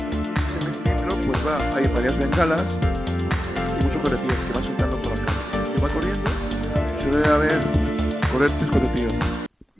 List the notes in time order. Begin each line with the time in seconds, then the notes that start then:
Already playing: A3 D4 F4 A4 D5 E5
0.12 D2, closed hi-hat
0.24 closed hi-hat
0.36 D2, kick, clap, closed hi-hat
0.49 closed hi-hat
0.61 D2, closed hi-hat
0.73 closed hi-hat
0.85 A#1 F3 A#3 D4 F4 A#4 F5, kick, closed hi-hat
0.98 closed hi-hat
1.10 A#1, closed hi-hat
1.23 closed hi-hat
1.35 A#1, kick, clap, closed hi-hat
1.47 closed hi-hat
1.59 A#1 D4 F4 A#4 F5, closed hi-hat
1.72 closed hi-hat
1.84 A#1, kick, closed hi-hat
1.96 clap, closed hi-hat
2.09 A#1, closed hi-hat
2.21 closed hi-hat
2.33 F2, kick, clap, closed hi-hat
2.45 closed hi-hat
2.58 F2, closed hi-hat
2.70 closed hi-hat
2.82 F1 G3 C4 F4 G4 A4 C5 F5, kick, closed hi-hat
2.95 closed hi-hat
3.07 F2, closed hi-hat
3.19 closed hi-hat
3.32 F1, kick, clap, closed hi-hat
3.44 closed hi-hat
3.56 F1 C4 G4 A4 F5, clap, closed hi-hat
3.68 closed hi-hat
3.81 F1, kick, closed hi-hat
3.93 closed hi-hat
4.05 F1, closed hi-hat
4.18 closed hi-hat
4.30 F1, kick, clap, closed hi-hat
4.42 closed hi-hat
4.54 F1, closed hi-hat
4.67 closed hi-hat
4.79 G1 A#3 D4 G4 A4 D5, kick, closed hi-hat
4.91 closed hi-hat
5.04 G1, closed hi-hat
5.16 closed hi-hat
5.28 G1, kick, clap, closed hi-hat
5.41 closed hi-hat
5.53 G1 A#3 G4 A4 D5, closed hi-hat
5.65 closed hi-hat
5.77 G1, kick, closed hi-hat
5.90 clap, closed hi-hat
6.02 G1, closed hi-hat
6.14 closed hi-hat
6.27 G1, kick, clap, closed hi-hat
6.39 closed hi-hat
6.51 G1, closed hi-hat
6.63 closed hi-hat
6.76 D2 A3 D4 F4 A4 E5, kick, closed hi-hat
6.88 closed hi-hat
7.00 D1, closed hi-hat
7.13 closed hi-hat
7.25 D2, kick, clap, closed hi-hat
7.37 closed hi-hat
7.50 D2 D4 F4 A4 E5, clap, closed hi-hat
7.62 closed hi-hat
7.74 D2, kick, closed hi-hat
7.86 closed hi-hat
7.99 D2, closed hi-hat
8.11 closed hi-hat
8.23 D2, kick, clap, closed hi-hat
8.36 closed hi-hat
8.48 D2, closed hi-hat
8.60 closed hi-hat
8.72 A#1 F3 A#3 D4 F4 A#4 F5, kick, closed hi-hat
8.85 closed hi-hat
8.97 A#1, closed hi-hat
9.09 closed hi-hat
9.22 A#1, kick, clap, closed hi-hat
9.34 closed hi-hat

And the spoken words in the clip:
y ese semicilindro pues va, hay varias bengalas y muchos correpiés que van soltando por las calles. El tío va corriendo, suele haber correr tres, cuatro tíos.